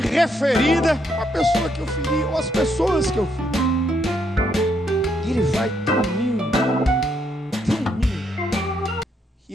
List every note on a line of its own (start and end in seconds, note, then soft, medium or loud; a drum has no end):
0.06 0.54 A2 medium
0.06 kick soft
0.06 ride medium
0.55 1.03 D2 medium
0.55 0.85 A3 medium
0.55 0.85 B3 medium
0.55 0.85 C4 medium
0.55 0.85 E4 medium
0.55 0.86 G4 medium
0.55 kick soft
0.55 snare medium
0.55 hi-hat pedal medium
0.55 ride medium
0.88 ride soft
1.04 1.21 E2 medium
1.04 kick soft
1.04 ride medium
1.10 1.39 E5 medium
1.20 1.38 C2 medium
1.38 1.53 A1 medium
1.38 1.55 F5 loud
1.54 2.03 C2 medium
1.54 1.88 D5 medium
1.54 kick soft
1.54 snare medium
1.54 hi-hat pedal medium
1.54 ride medium
1.87 2.04 B4 medium
1.87 ride soft
2.04 2.35 D2 medium
2.04 2.38 C5 medium
2.04 kick soft
2.04 ride medium
2.37 2.45 D2 soft
2.37 2.54 B4 medium
2.54 3.02 B1 medium
2.54 2.87 A4 medium
2.54 kick soft
2.54 snare medium
2.54 hi-hat pedal soft
2.54 ride medium
2.87 3.04 G4 medium
2.87 ride soft
3.04 3.52 C2 medium
3.04 3.37 F#4 medium
3.04 kick soft
3.04 ride medium
3.39 3.54 D4 medium
3.53 4.02 E2 medium
3.53 kick soft
3.53 snare medium
3.53 hi-hat pedal medium
3.53 ride medium
3.58 3.88 C4 medium
3.89 4.04 E4 medium
4.03 4.52 G2 medium
4.03 4.51 F4 medium
4.03 kick soft
4.03 snare soft
4.03 ride medium
4.37 4.52 A3 medium
4.37 4.52 B3 medium
4.37 4.52 D4 medium
4.37 4.52 F4 medium
4.37 4.52 G4 medium
4.37 kick medium
4.54 5.02 F2 medium
4.54 4.87 A4 medium
4.54 kick soft
4.54 snare medium
4.54 hi-hat pedal medium
4.54 ride medium
4.87 5.03 G4 medium
4.87 ride soft
5.04 5.52 E2 medium
5.04 5.37 G#4 medium
5.04 kick soft
5.04 ride medium
5.37 5.53 A4 medium
5.53 6.01 G#2 medium
5.53 5.87 B4 medium
5.53 kick soft
5.53 snare medium
5.53 hi-hat pedal medium
5.53 ride medium
5.87 6.02 G3 medium
5.87 6.02 B3 medium
5.87 6.02 C4 medium
5.87 6.02 E4 medium
5.87 6.02 A4 medium
5.87 6.03 C5 loud
5.87 ride soft
6.03 6.51 A2 medium
6.03 kick soft
6.03 ride medium
6.08 6.38 B4 medium
6.39 6.54 D5 medium
6.53 7.01 C3 medium
6.53 6.82 G3 medium
6.53 6.83 B3 medium
6.53 6.83 C4 medium
6.53 6.83 E4 medium
6.53 6.83 A4 medium
6.53 kick soft
6.53 snare medium
6.53 hi-hat pedal soft
6.53 ride medium
6.58 6.87 E5 medium
6.86 7.90 F#5 medium
6.86 kick medium
6.86 ride soft
7.02 7.50 D3 medium
7.02 kick soft
7.02 ride medium
7.52 8.01 A2 medium
7.52 snare soft
7.52 hi-hat pedal medium
7.69 snare medium
7.86 floor tom medium
8.02 8.50 G2 medium
8.02 kick medium
8.02 crash medium
8.38 8.53 F4 medium
8.52 9.00 F2 medium
8.52 8.86 G4 medium
8.52 kick soft
8.52 snare medium
8.52 hi-hat pedal soft
8.52 ride medium
8.85 9.03 A#4 medium
8.85 ride soft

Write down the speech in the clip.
referida à pessoa que eu feri, ou às pessoas que eu feri. E ele vai tão humilde, tão humilde, que